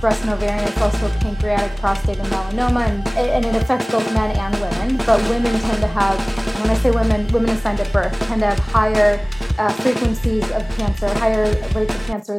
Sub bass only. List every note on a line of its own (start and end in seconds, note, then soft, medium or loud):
0.00 0.37 D1 loud
0.39 0.65 D1 medium
0.76 1.20 A1 loud
1.22 1.85 D1 medium
1.86 2.12 D1 loud
2.14 2.67 D1 medium
2.69 3.32 D1 medium
3.33 3.59 D1 loud
4.16 4.79 D1 medium
4.81 5.07 D1 medium
5.08 5.62 D1 medium
5.63 6.26 D1 loud
6.28 6.54 D1 loud
6.65 7.09 A1 loud
7.11 7.74 D1 medium
7.75 8.01 D1 medium
8.03 8.56 D1 medium
8.58 9.21 D1 medium
9.22 9.48 D1 medium
10.05 10.68 D1 loud
10.70 10.96 D1 medium
10.97 11.51 D1 medium
11.53 12.13 D1 loud